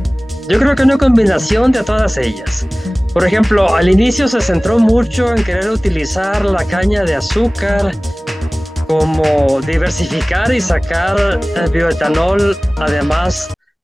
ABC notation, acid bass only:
X:1
M:4/4
L:1/16
Q:"Swing 16ths" 1/4=124
K:Ebm
V:1 name="Acid bass" clef=bass
E,, z E,, z2 E,, E,, z E,, E, E,, E, A,, E,, z G,, | E,, z E,, z2 E,, E,, G, E,, G,, E,, G,, z E,, E,, G, | E,, z E,, z2 E,, E,, z E,, E, F,, E,, G, E,, z G,, | E,, z E,, z2 E,, E,, G, E,, G,, E,, G,, z E,, E,, G, |
E,, z E,, z2 E,, E,, z E,, E, E,, E,, G,, E,, z E, | E,, z E,, z2 E,, E,, G, E,, G,, E,, G,, z E,, E,, G, | E,, z E,, z2 E,, E,, z E,, E, F,, E,, G, E,, z G,, |]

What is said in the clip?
Yo creo que una combinación de todas ellas. Por ejemplo, al inicio se centró mucho en querer utilizar la caña de azúcar como diversificar y sacar el bioetanol, además,